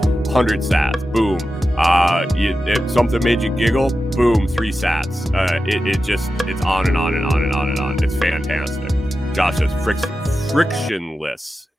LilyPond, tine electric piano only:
\new Staff \with { instrumentName = "Tine electric piano" } { \time 4/4 \key cis \minor \tempo 4 = 66 << { <gis' dis''>16 r2. r8. | r1 | r2. r16 <gis' cis''>16 <b' e''>16 <cis'' fis''>16 | } \\ { <cis gis dis' e' fis' b'>4.~ <cis gis dis' e' fis' b'>16 r4 r16 <c bes d' e' c''>8 <c bes d' e' c''>8 | <b, a cis' dis' b'>4.~ <b, a cis' dis' b'>16 r4. r16 <b, a cis' dis' gis'>8 | <cis gis dis' e' fis' b'>4.~ <cis gis dis' e' fis' b'>16 r2 r16 | } >> }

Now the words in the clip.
100 sats. Boom. Uh you, it, something made you giggle? Boom, 3 sats. Uh it, it just it's on and on and on and on and on. It's fantastic. Josh says friction frictionless.